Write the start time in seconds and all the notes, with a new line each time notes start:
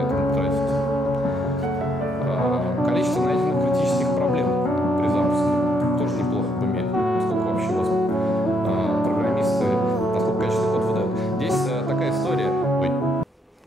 Already playing: F#2 C#3 A3 B3
0.10 C#2 C#4
0.30 C#3
0.48 A3
0.68 C#3
0.86 A3
1.06 C#3
1.25 F#2
1.44 C#3
1.62 A3 F#5
1.81 C#3 E5
2.01 A3 D5
2.20 C#3
2.38 B2 B3
2.58 F#3
2.78 B2 D4
2.96 F#3
3.15 B2 F#4
3.33 F#3
3.51 B2 C#4
3.72 F#3
3.91 B2
4.09 F#3
4.28 B2 B3
4.46 F#3
4.65 F#2 D4
4.84 F#3
5.05 B2
5.24 F#3
5.43 B2
5.62 F#3
5.81 B2
6.00 F#3
6.20 B2
6.39 F#3
6.58 B2
6.76 F#3
6.94 A2 F#4
7.15 F#3
7.32 A2 E4
7.54 F#3
7.71 A2 F#4
7.91 F#3
8.09 A2 C#4
8.29 F#3
8.46 A2 E4
8.67 F#3
8.85 A2 D4
9.05 F#3
9.24 A2 C#4
9.44 F#3
9.61 A2 B3
9.81 F#3
9.98 A2 A3
10.19 F#3
10.35 A2 A3
10.58 F#3
10.77 A2
10.95 F#3
11.14 A2
11.32 F#3
11.49 C#3 F#4
11.70 G#3
11.87 C#3 E4
12.07 G#3
12.26 C#3 F#4
12.45 G#4
12.63 C#3 C#4
12.82 B3
13.01 C#3 E4
13.20 E3